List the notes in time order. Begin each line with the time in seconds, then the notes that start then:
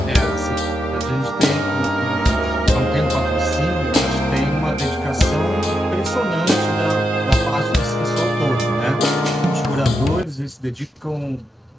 Already playing: D2 G#3 C4 D4 F4 G#4 F5 G#5 A#5 D6
0.14 D#2 D#3 G3 A#3 D4 G4 A4, kick, closed hi-hat, tambourine
0.18 A#3 G4
0.24 A#4
0.57 closed hi-hat, tambourine
1.01 A#4, closed hi-hat
1.39 G2 G3 C#4 D#4 G#4, snare, closed hi-hat, tambourine
1.43 A#4
1.50 A#4
1.84 closed hi-hat
2.26 D2, kick, closed hi-hat, tambourine
2.66 D#2 D#3 G#3 C4 D#4 F4 G#4 C5, kick, closed hi-hat, tambourine
3.10 closed hi-hat, tambourine
3.53 closed hi-hat
3.92 C2 C3 A#3 C5 E5 G5, snare, closed hi-hat, tambourine
4.36 closed hi-hat
4.78 E2, closed hi-hat, tambourine
5.18 F2 D#3 G#3 C4 D#4 F4 C5, kick, closed hi-hat, tambourine
5.23 C4 D#4 G#4
5.63 closed hi-hat, tambourine
6.06 A#4, closed hi-hat
6.47 G#2 G#3 D#4 F4 F#4 G#4 C5, snare, closed hi-hat, tambourine
6.57 G5
6.90 closed hi-hat
7.32 A2, kick, closed hi-hat, tambourine
7.73 A#2 D3 G#3 A#3 D4 F4 G#4 A#4 D5, kick, closed hi-hat, tambourine
8.16 closed hi-hat, tambourine
8.60 closed hi-hat
8.99 D3 G#3 C#4 F4 A#4, tambourine
9.04 D4, snare
9.25 snare
9.44 high tom
9.65 mid tom
9.85 D2, mid tom, tambourine
10.07 floor tom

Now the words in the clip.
É, assim, na verdade a gente tem um, um, não tem um patrocínio, mas tem uma dedicação impressionante da, da parte desse pessoal todo, né? Os curadores, eles se dedicam